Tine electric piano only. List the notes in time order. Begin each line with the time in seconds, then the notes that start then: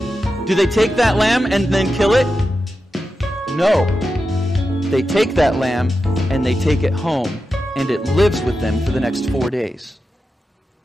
Already playing: B3 E4 F4 G#4
0.38 B3 E4 F4 G#4
0.77 B3 E4 F4 G#4
1.04 B3 E4 F4 G#4
1.72 B3 E4 F4 G#4
1.86 G#4
1.99 B3 E4 F4 G#4
3.47 A#3 C#4 E4 A4
3.89 A#3 C#4 E4 A4
4.69 A#3 C#4 E4 A4
5.09 A#3 C#4 E4 F#4
5.36 A#3 C#4 E4 A4
6.05 A#3 C#4 E4 A4
6.31 A#3 C#4 E4 A4
7.78 A#3 C#4 E4 A4
8.20 A#3 C#4 E4 A4
9.01 B3 E4 F4 G#4
9.41 B3 E4 F4 G#4